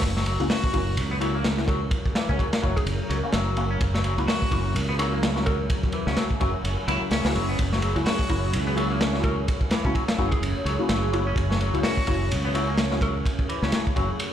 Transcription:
0.02 F#1 F#3 C#4 E4 G#4 A#4, kick, ride
0.17 F#3, snare
0.26 F#3, ride
0.40 C#2 A#3 C#4 E4 F#4, ride
0.50 F#4, snare, open hi-hat
0.64 kick
0.73 F#1 A#3 C#4 E4 F#4, kick, ride
0.97 C#2, ride
1.11 B3
1.20 F#3 A#3 C#4 E4 F#4, ride
1.35 A#3
1.44 snare, ride
1.58 A#3 C#4 E4 F#4, snare
1.68 F#3 A#4, kick, ride
1.91 kick, ride
2.06 kick
2.15 E3, snare, ride
2.29 C#2 A#3 C#4 E4 F#4, kick
2.39 F#3, kick, ride
2.53 snare, ride
2.62 F#1 F#3 A#3 C#4 E4 F#4, kick
2.76 G#4, kick, ride
2.86 F#1, ride
3.10 C#2 F#3, ride
3.23 A#3 C#4 E4 F#4
3.33 F#1 F#3, snare, ride
3.57 A#3 C#4 E4 F#4, ride
3.71 C#4
3.81 F#1, kick, ride
3.94 F#3, snare
4.04 F#3, ride
4.18 C#2 A#3 C#4 E4 F#4, ride
4.28 F#4, snare, open hi-hat
4.42 kick
4.51 F#1 A#3 C#4 E4 F#4, kick, ride
4.74 C#2, ride
4.89 B3
4.99 F#3 A#3 C#4 E4 F#4, ride
5.12 A#3
5.23 snare, ride
5.36 A#3 C#4 E4 F#4, snare
5.46 F#3 A#4, kick, ride
5.70 kick, ride
5.83 kick
5.92 E3, ride
6.07 C#2 A#3 C#4 E4 F#4, snare
6.17 F#3, snare, ride
6.31 kick
6.40 F#1 F#3 A#3 C#4 E4 F#4, kick, ride
6.64 F#1, ride
6.88 C#2 A#3 C#4 E4 F#4, ride
7.01 muted fingered electric bass stroke
7.11 C#2 C#4, snare, open hi-hat
7.24 C#2 A#3 C#4 E4 F#4, snare, open hi-hat
7.35 F#1 F#3, ride
7.49 B3
7.59 F#1 C#5, kick, ride
7.73 F#3, snare
7.82 F#3, ride
7.95 C#2 A#3 C#4 E4 F#4, ride
8.06 F#4, snare, open hi-hat
8.19 kick
8.29 F#1 A#3 C#4 E4 F#4, kick, ride
8.53 C#2, ride
8.67 B3
8.77 F#3 A#3 C#4 E4 F#4, ride
8.91 A#3
9.01 snare, ride
9.14 A#3 C#4 E4 F#4, snare
9.23 F#3 A#4, kick, ride
9.48 kick, ride
9.61 kick
9.71 E3, snare, ride
9.85 C#2 A#3 C#4 E4 F#4, kick
9.95 F#3, kick, ride
10.08 snare, ride
10.18 F#1 F#3 A#3 C#4 E4 F#4, kick
10.31 G#4, kick, ride
10.42 F#1, ride
10.65 C#2 F#3, ride
10.79 A#3 C#4 E4 F#4, muted fingered electric bass stroke
10.89 F#1 F#3, snare, ride
11.13 A#3 C#4 E4 F#4, ride
11.27 C#4
11.36 F#1, kick, ride
11.50 F#3, snare
11.60 F#3, ride
11.73 C#2 A#3 C#4 E4 F#4, ride
11.83 F#4, snare, open hi-hat
11.97 kick
12.07 F#1 A#3 C#4 E4 F#4, kick, ride
12.31 C#2, ride
12.45 B3
12.54 F#3 A#3 C#4 E4 F#4, ride
12.69 A#3
12.78 snare, ride
12.91 A#3 C#4 E4 F#4, snare
13.01 F#3 A#4, kick, ride
13.26 kick, ride
13.39 kick
13.49 E3, ride
13.62 C#2 A#3 C#4 E4 F#4, snare
13.72 F#3, snare, ride
13.87 kick
13.96 F#1 F#3 A#3 C#4 E4 F#4, kick, ride
14.20 ride

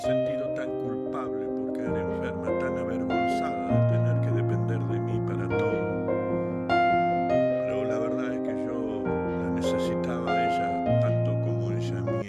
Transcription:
0.04 C3 D#5
0.25 C4
0.46 D#4
0.66 G4
0.85 C4
1.06 D#4
1.25 G4
1.47 C4
1.68 D#4
1.86 F2 A#4
2.08 G#3
2.27 C4
2.47 F4 C5
2.67 G#3
2.89 C4
3.10 F4 F5
3.31 G#3
3.51 C4
3.69 A#2 D#5
3.91 F3
4.11 C#4
4.31 F4
4.50 F3
4.69 C#4
4.90 F4
5.11 F3
5.31 C#4
5.50 G#2 A#4
5.71 F3
5.89 C4
6.08 F4 C5
6.30 F3
6.50 C4
6.69 F4 F5
6.90 F3
7.11 C4
7.30 C3 D#5
7.50 C4
7.69 G4
7.89 D#4
8.08 C4
8.28 G4
8.47 D#4
8.68 C4
8.88 G4
9.05 F2 A#4
9.25 F3
9.45 C4
9.64 G#4 C5
9.85 F3
10.07 C4
10.27 G#4 F5
10.47 F3
10.68 C4
10.86 A#2 D#5
11.06 F3
11.26 C#4
11.46 F4
11.67 F3
11.87 C#4
12.07 F4 C#5

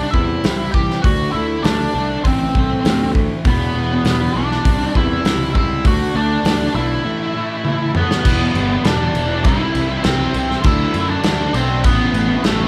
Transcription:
Already playing: C3 G3 C4 D5
0.11 E2 C3 G3 C4 E4 E5, kick
0.42 C2 C3 G3 C4, snare, open hi-hat
0.71 C3 E3 G3 C4 G4 G5, kick
0.90 snare
1.02 D2 D3 A3 D4 F#4 F#5, kick, open hi-hat
1.32 D2 D3 A3 D4 E4 E5
1.63 D2 D3 A3 D4 D5, snare, open hi-hat
1.93 C2 D3 A3 D4
2.24 A1 A2 E3 A3 C4 C5, kick, open hi-hat
2.54 C2 A2 E3 A3, kick
2.84 D2 A2 E3 A3 C4, snare, open hi-hat
3.14 A2 E3 A3, kick
3.44 E1 E2 B2 E3 B3, kick, open hi-hat
3.50 B4
3.75 E1 E2 B2 E3
4.04 E1 E2 B2 E3, snare, open hi-hat
4.35 B1 E2 B2 E3 D4 D5
4.51 snare
4.65 C2 C3 G3 C4, kick, open hi-hat
4.95 E2 C3 G3 C4 E4 E5, kick
5.24 C#2 C3 G3 C4, snare, open hi-hat
5.54 C3 G3 C4 E4 E5, kick
5.84 D2 D3 A3 D4 F#4 F#5, kick, open hi-hat
6.14 D2 D3 A3 D4 D5
6.44 D2 D3 A3 D4, snare, open hi-hat
6.75 B1 D3 A3 D4 E4 E5
7.04 A2 E3 A3
7.34 A2 E3 A3
7.65 A2 E3 A3, high tom
7.94 A2 E3 A3 B3 B4, mid tom
8.11 snare
8.25 E1 E3 G3 B3 E4, kick, crash
8.54 G1 E3 G3 B3 E4, crash
8.84 E1 E3 G3 B3 D4 E4 D5, snare, crash
8.99 G3 B3 E4
9.14 E1 E3 G3 B3 E4, muted distorted electric guitar stroke, crash
9.28 G3 B3 E4, muted distorted electric guitar stroke
9.44 C2 C3 E3 G3 C4 E4 E5, kick, crash
9.59 G3 C4 E4
9.75 C2 E3 G3 C4, crash
9.79 E4
9.89 G3 C4 E4
10.04 C2 C3 E3 G3 C4 E4 C5, snare, crash
10.19 G3 C4 E4
10.34 C2 C3 E3 G3 C4 E4, crash
10.48 G3 C4 E4, snare
10.64 D2 D3 F#3 A3 D4 E4 E5, kick, crash
10.68 F#4
10.93 F#2 D3 F#3 A3 D4, crash
10.97 F#4
11.10 D4 D5
11.22 D2 D3 F#3 A3 D4, snare, crash
11.28 F#4
11.38 F#3 A3 D4 F#4
11.54 B1 D3 A3 C4 C5, muted distorted electric guitar stroke, crash
11.59 D4 F#4
11.68 F#3 A3 D4, muted distorted electric guitar stroke
11.83 A1 A2 E3 A3 B3 C4 E4 B4, kick, crash
11.99 A3 C4 E4
12.14 A1 E3 A3, crash
12.18 C4 E4
12.29 A3 C4 E4
12.43 A1 A2 E3 A3 C4 E4 A4, snare, crash
12.48 A3
12.59 A3 C4 E4

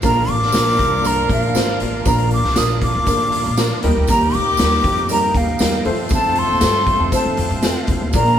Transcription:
0.02 A#1 F3 A#3 D4 F4 A#4 A#5, kick, closed hi-hat, tambourine
0.28 A1 D6, closed hi-hat
0.42 snare
0.52 A#1 F3 A#3 D4 F4 A#4, snare, closed hi-hat, tambourine
0.79 C2, kick, closed hi-hat
1.04 F3 A#3 D4 F4 A#4 A#5, closed hi-hat, tambourine
1.29 A#1 F5, kick, closed hi-hat
1.42 closed hi-hat
1.55 G#1 F3 A#3 D4 F4 C5, snare, closed hi-hat, tambourine
1.80 A1, closed hi-hat
2.05 A#1 F3 A#3 D4 F4 A#4 A#5, kick, closed hi-hat, tambourine
2.18 closed hi-hat
2.31 D6, closed hi-hat
2.44 C2, snare
2.56 A#1 F3 A#3 D4 F4 A#4 D#6, snare, closed hi-hat, tambourine
2.81 D6, kick, closed hi-hat
2.95 D2
3.06 A1 F3 A#3 D4 F4 A#4, kick, closed hi-hat, tambourine
3.32 closed hi-hat
3.44 A#1, closed hi-hat
3.57 F3 A#3 D4 F4 A#4, snare, closed hi-hat, tambourine
3.83 D#2 D#3 G3 A#3 D#4 G4 A#4, closed hi-hat
3.96 D2
4.07 D#2 A#5, kick, closed hi-hat, tambourine
4.21 closed hi-hat
4.34 D2 D6, closed hi-hat
4.57 D#2 G3 A#3 D#4 G4 A#4, snare, closed hi-hat, tambourine
4.72 snare
4.84 F2, kick, closed hi-hat
5.09 G3 A#3 D#4 G4 A#4 A#5, closed hi-hat, tambourine
5.35 D#2 F5, kick, closed hi-hat
5.59 E2 G3 A#3 D#4 G4 A#4, snare, closed hi-hat, tambourine
5.85 F2 F3 A3 C4 F4 A4 C5, open hi-hat
6.09 F2, kick, closed hi-hat, tambourine
6.14 A5
6.23 closed hi-hat
6.35 C6, closed hi-hat
6.49 D#2
6.61 G2 A3 C4 F4 A4 C5, snare, closed hi-hat, tambourine
6.87 kick, closed hi-hat
7.00 F2
7.12 A3 C4 F4 A4 C5 A5, kick, closed hi-hat, tambourine
7.26 F3
7.37 F2, closed hi-hat
7.49 G2, closed hi-hat
7.62 F2 A3 C4 F4 A4 C5, snare, closed hi-hat, tambourine
7.87 F2, kick, closed hi-hat
8.02 D#2
8.13 A#1 F3 A#3 D4 F4 A#4 D5 A#5, kick, closed hi-hat, tambourine
8.26 closed hi-hat

